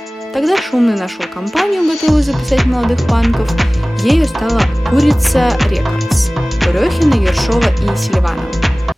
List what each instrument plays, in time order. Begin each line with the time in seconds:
Already playing: string section A3 E4 A4 E5
0.06 shaker
0.21 shaker
0.46 shaker
0.56 clap, shaker
0.71 shaker
0.97 shaker
1.07 reverse cymbal, shaker
1.22 clap, shaker
1.47 shaker
1.58 clap, shaker
1.72 shaker
1.98 shaker
2.08 analog synth bass A1, string section A3 E4 B4 C5, kick, closed hi-hat, crash, darbuka tek, low conga, shaker
2.22 closed hi-hat, shaker
2.33 mid tom, muted conga, darbuka tek
2.48 analog synth bass A1, closed hi-hat, shaker
2.58 kick, clap, closed hi-hat, darbuka tek, low conga, shaker
2.73 muted conga, shaker
2.83 analog synth bass E2, darbuka tek, high conga
2.98 closed hi-hat, low conga, shaker
3.09 kick, closed hi-hat, muted conga, darbuka ka, darbuka tek, shaker
3.23 clap, shaker
3.33 analog synth bass A1, darbuka tek, low conga
3.48 closed hi-hat, darbuka ka, muted conga, high conga, shaker
3.59 kick, clap, closed hi-hat, darbuka tek, shaker
3.73 analog synth bass A2, closed hi-hat, high conga, shaker
3.83 muted conga, darbuka tek
3.99 closed hi-hat, shaker
4.10 analog synth bass A1, kick, closed hi-hat, darbuka tek, shaker
4.24 closed hi-hat, shaker
4.34 muted conga, darbuka tek
4.50 analog synth bass A1, closed hi-hat, high conga, shaker
4.60 kick, clap, closed hi-hat, darbuka tek, low conga, shaker
4.75 muted conga, shaker
4.85 analog synth bass E2, darbuka ka, high conga, darbuka tek
4.99 closed hi-hat, low conga, shaker
5.10 kick, closed hi-hat, muted conga, darbuka tek, shaker
5.25 clap, darbuka ka, shaker
5.35 analog synth bass A1, darbuka ka, darbuka tek, high conga
5.50 closed hi-hat, muted conga, shaker
5.60 kick, clap, closed hi-hat, darbuka tek, low conga, shaker
5.75 analog synth bass A2, closed hi-hat, shaker
5.85 muted conga, darbuka tek
6.01 closed hi-hat, shaker
6.11 analog synth bass A1, kick, closed hi-hat, darbuka tek, low conga, shaker
6.26 closed hi-hat, shaker
6.36 mid tom, muted conga, darbuka tek
6.51 analog synth bass A1, closed hi-hat, shaker
6.62 kick, clap, closed hi-hat, darbuka tek, low conga, shaker
6.77 muted conga, shaker
6.87 analog synth bass E2, darbuka tek, high conga
7.02 closed hi-hat, low conga, shaker
7.12 kick, closed hi-hat, darbuka ka, muted conga, darbuka tek, shaker
7.27 clap, shaker
7.37 analog synth bass A1, darbuka tek, low conga
7.52 closed hi-hat, muted conga, darbuka ka, high conga, shaker
7.63 kick, clap, closed hi-hat, darbuka tek, shaker
7.77 analog synth bass A2, closed hi-hat, high conga, shaker
7.88 muted conga, darbuka tek
8.02 closed hi-hat, shaker
8.13 analog synth bass A1, kick, closed hi-hat, darbuka tek, shaker
8.28 closed hi-hat, shaker
8.38 muted conga, darbuka tek
8.53 analog synth bass A1, closed hi-hat, high conga, shaker
8.63 kick, clap, closed hi-hat, darbuka tek, low conga, shaker
8.78 muted conga, shaker
8.88 analog synth bass E2, darbuka ka, darbuka tek, high conga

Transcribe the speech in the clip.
Тогда Шумный нашел компанию, готовую записать молодых панков. Ею стала Курица Рекордс Курехина, Ершова и Селиванова.